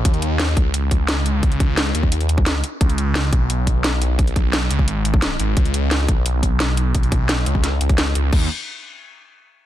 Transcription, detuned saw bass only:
X:1
M:4/4
L:1/8
Q:1/4=174
K:Dbmix
V:1 name="Detuned saw bass" clef=bass
E,,3 D,,4- D,,- | D,,3 E,, E,,3 z | D,,3 C,,4- C,,- | C,,3 D,, A,,,3 A,,, |
D,,3 C,,4- C,,- | C,,3 D,, D,, D,,2 D,, | E,, z6 z |]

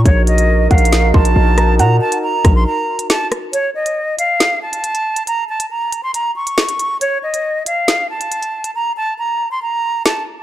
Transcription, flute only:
X:1
M:4/4
L:1/16
Q:1/4=138
K:Ebdor
V:1 name="Flute"
d2 e4 f4 =a6 | b2 =a2 b3 c' b4 a2 z2 | d2 e4 f4 =a6 | b2 =a2 b3 c' b2 d'6 |
d2 e4 f4 =a6 | b2 =a2 b3 c' b4 a2 z2 |]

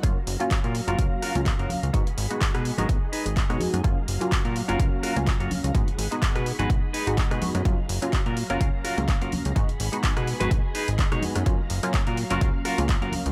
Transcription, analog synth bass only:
X:1
M:4/4
L:1/16
Q:"Swing 16ths" 1/4=126
K:F#
V:1 name="Analog synth bass" clef=bass
F,, z F,,, z2 A,, z F,,, C,, z2 C,, z F,,, C,, C,, | G,, G,,, G,,, z2 B,, z G,,, B,,, z2 G,,, z B,, F,, F,, | z2 F,,, z2 A,, z F,,, C,, z2 C,, z F,,, C,, C,, | G,, z G,,, z2 B,, z G,,, B,,, z2 G,,, z B,, F,, F,, |
F,, z F,,, z2 A,, z F,,, C,, z2 C,, z F,,, C,, C,, | G,, G,,, G,,, z2 B,, z G,,, B,,, z2 G,,, z B,, F,, F,, | F,, z F,,, z2 A,, z F,,, C,, z2 C,, z F,,, C,, C,, |]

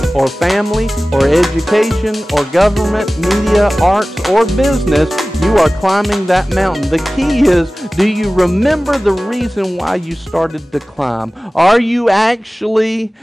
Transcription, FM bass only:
X:1
M:4/4
L:1/16
Q:"Swing 16ths" 1/4=128
K:Blyd
V:1 name="FM bass" clef=bass
G,,, z4 z F,,,2 D,,2 B,,,4 z2 | B,,, z4 z =A,,,2 B,,, z2 B,,,2 B,,,3 | B,,, z4 z =A,,,2 F,,,2 z3 =D,, A,,, z | G,,, z4 z F,,,2 G,,, z2 G,,,2 G,,,3 |
G,,, z4 z F,,,2 D,,2 B,,,4 z2 | B,,, z4 z =A,,,2 B,,, z2 B,,,2 B,,,3 | B,,, z4 z =A,,,2 F,,,2 =D,,2 B,,, F,,, B,,,2 |]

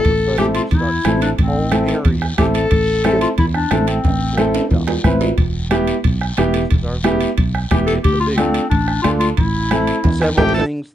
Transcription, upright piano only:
X:1
M:4/4
L:1/8
Q:1/4=180
K:Am
V:1 name="Upright piano"
z2 [CEA] z3 [CEA] z | z2 [CEA] z3 [CEA] z | z2 [CEA] z3 [CEA] z | z2 [CEA] z3 [CEB] z |
z2 [B,EG] z3 [B,EG] z | z2 [B,EG] z3 [B,EG] z | z2 [DFA] z3 [DFA] z | z2 [CEA] z3 [CEA] z |]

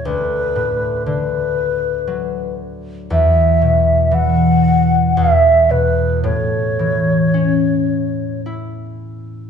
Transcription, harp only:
X:1
M:3/4
L:1/8
Q:1/4=58
K:A
V:1 name="Harp" clef=bass
D,, A,, D,2 F,2 | E,, B,, E,2 E,, B,, | A,, E, C2 E2 |]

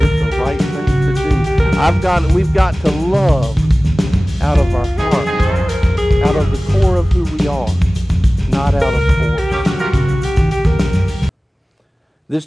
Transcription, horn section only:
X:1
M:4/4
L:1/16
Q:1/4=106
K:Fm
V:1 name="Horn section"
z16 | z16 | z3 [CEA] z [CEA]3 z8 | z16 |
z3 [B,DG] z [FGB] z8 z2 |]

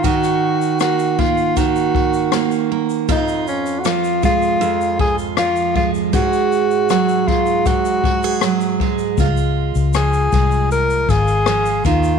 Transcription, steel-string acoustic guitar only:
X:1
M:4/4
L:1/16
Q:1/4=79
K:Db
V:1 name="Steel-string acoustic guitar" clef=bass
[E,G]4 B,2 B,2 E,2 G2 B,2 B,2 | [F,,F]4 F,2 A,2 F,,2 F2 F,2 A,2 | [A,,A]4 G,2 A,2 A,,2 G A G,2 A,2 | F4 F,2 A,4 F2 F,2 E,2 |]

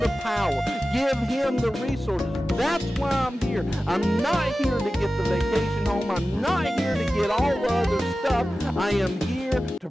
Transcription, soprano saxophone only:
X:1
M:4/4
L:1/16
Q:1/4=98
K:Bbmix
V:1 name="Soprano saxophone"
f12 z4 | z8 z F B d c d c A | B8 z3 f =e _d c =B | B E G c B4 z8 |]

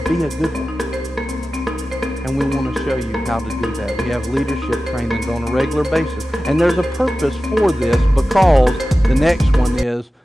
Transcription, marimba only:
X:1
M:4/4
L:1/16
Q:"Swing 16ths" 1/4=122
K:Bbdor
V:1 name="Marimba"
C z3 C E G c z B, C z C E z c | C z3 C E G c z B, C z C E z c | C z3 C E G c z B, C z C E z c | C z3 C E G c z B, C z C E z c |
C z3 C E G c z B, C z C E z c |]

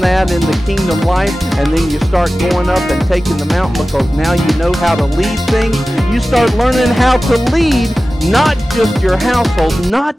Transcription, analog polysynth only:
X:1
M:4/4
L:1/16
Q:"Swing 16ths" 1/4=121
K:Db
V:1 name="Analog polysynth" clef=bass
[D,F,A,CE]3 [D,F,A,CE] z2 [D,F,A,CE]4 [D,F,A,CE] z2 [D,F,A,CA] [D,G,A,B,G] z | [D,G,A,B,F]3 [D,G,A,B,F] z2 [D,G,A,B,F]4 [D,G,A,B,E] z2 [D,G,A,B,A] [D,G,A,B,G] z | [D,F,A,CE]3 [D,F,A,CE] z2 [D,F,A,CE]4 [D,F,A,CE] z2 [D,F,A,CA] [D,F,A,CF] z | [D,G,B,_CE]3 [D,G,B,CE] z2 [D,G,B,CE]4 [D,G,B,CD] z2 [D,G,B,CA] [D,G,B,CG] z |
[D,F,A,CE]3 [D,F,A,CE] z2 [D,F,A,CE]4 [D,F,A,CE] z2 [D,F,A,CA] [D,G,A,B,G] z |]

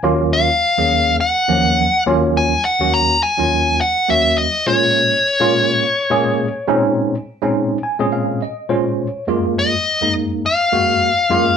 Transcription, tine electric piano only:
X:1
M:4/4
L:1/16
Q:"Swing 16ths" 1/4=104
K:Bbm
V:1 name="Tine electric piano"
z16 | z16 | z16 | z6 a2 f2 e2 d4 |
z16 |]
V:2 name="Tine electric piano"
[E,,G,B,DF]3 z2 [E,,G,B,DA]3 z2 [E,,F,G,B,D]2 z2 [E,,G,B,DF]2- | [E,,G,B,DF] z2 [E,,G,B,DG]2 z2 [E,,G,B,DF]3 z2 [E,,G,B,DG]2 z2 | [B,,A,B,DF]3 z2 [B,,A,B,DF]3 z2 [B,,A,B,DA]2 z2 [B,,A,CDE]2- | [B,,A,CDE] z2 [B,,A,CDE]2 z2 [B,,A,CDA]3 z2 [B,,A,DFc]2 z2 |
[G,,A,B,F]3 z2 [G,,A,B,E]3 z2 [G,,A,B,G]2 z2 [G,,A,B,F]2 |]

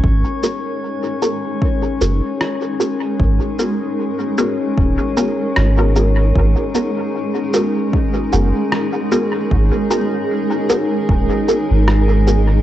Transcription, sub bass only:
X:1
M:4/4
L:1/16
Q:"Swing 16ths" 1/4=76
K:G#m
V:1 name="Sub bass" clef=bass
G,,, z8 z F,,, z4 z | G,,, z6 z D,,, z3 G,,,4 | G,,, z8 z F,,, z4 z | G,,, z6 z D,,, z2 G,,,4- G,,, |]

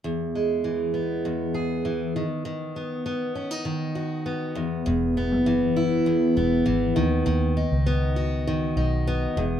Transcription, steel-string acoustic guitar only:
X:1
M:4/4
L:1/16
Q:1/4=100
K:E
V:1 name="Steel-string acoustic guitar" clef=bass
E,,2 G,2 E,2 B,2 E,,2 G2 E,2 D,2 | D,2 B,2 B,2 C D D,2 F2 B,2 E,,2 | E,,2 B,2 E,2 E2 E,,2 B,2 E,2 D,2 | D,2 D2 B,2 F2 D,2 D2 B,2 E,,2 |]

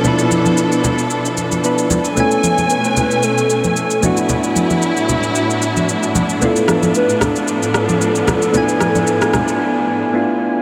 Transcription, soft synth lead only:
X:1
M:4/4
L:1/16
Q:"Swing 16ths" 1/4=113
K:Dlyd
V:1 name="Soft synth lead"
E12- E2 z2 | A4 B4 A3 A3 F E- | E12- E2 z2 | A4 B2 A8- A2- |
A12 z4 |]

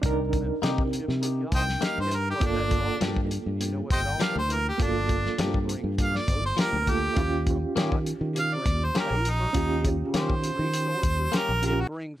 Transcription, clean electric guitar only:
X:1
M:4/4
L:1/8
Q:1/4=101
K:Gm
V:1 name="Clean electric guitar"
z2 [B,EG] z3 [B,EG] z | z2 [F,B,DG] z3 [F,B,DG] z | z2 [F,B,DG] z3 [F,B,DG] z | z2 [B,_DG] z3 [B,DG] z |
z2 [B,_DG] z3 [B,DG] z |]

